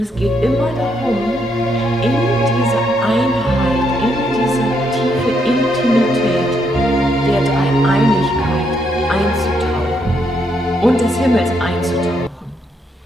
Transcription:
0.15 double bass section A#1, cello section A#2, violin section F4 C#5
0.80 violin section F#5
0.99 violin section F5
1.81 viola section C#5, violin section G#5
2.64 violin section A#5
3.47 double bass section C2, cello section C3, violin section F4 A5, viola section C5
3.89 viola section A#4
4.31 viola section A4, violin section C5
4.73 violin section F5
5.15 viola section C5, violin section D#5
5.95 viola section A4
6.35 viola section A4
6.73 double bass section C#2, cello section C#3, violin section A#4 F5, viola section A#4
7.17 viola section A#4
7.59 viola section G#4, violin section A#5
8.01 viola section F#4
8.40 double bass section D#2, cello section D#2, violin section F#4 C5 G#5
9.21 viola section A#4
9.63 violin section F#5
10.04 double bass section F1, cello section F2, violin section F4 A4 F#5, viola section A4
10.93 violin section F5
11.78 violin section C#5
12.00 violin section D#5
12.21 violin section C#5

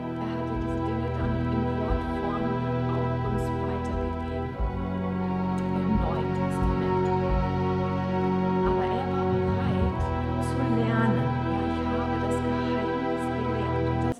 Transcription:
Already playing: double bass section E1, cello section E2, french horn section B3 G4, viola section E4, ambient pad G4 E5 B5, violin section B4 G5
0.54 taiko
1.22 taiko
1.89 taiko
3.24 taiko
3.92 taiko
4.59 double bass section F#1, cello section F#2, french horn section A#2 F#4, viola section C#4, ambient pad F#4 C#5 A#5, violin section F#5 A#5, taiko
5.26 violin section A#4 E6
5.94 taiko
6.62 taiko
7.29 taiko
8.64 taiko
9.31 taiko mid
9.48 taiko low-mid
9.65 taiko mid
9.81 taiko low
9.98 double bass section E1, cello section E2, french horn section B3 G4, viola section E4, ambient pad G4 B4 B5, violin section B4 G5, taiko

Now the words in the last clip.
er hat ja diese Dinge dann in Wortform ne, auch uns weitergegeben im Neuen Testament. Aber er war bereit zu lernen. Ja, ich habe das Geheimnis gelernt. Und das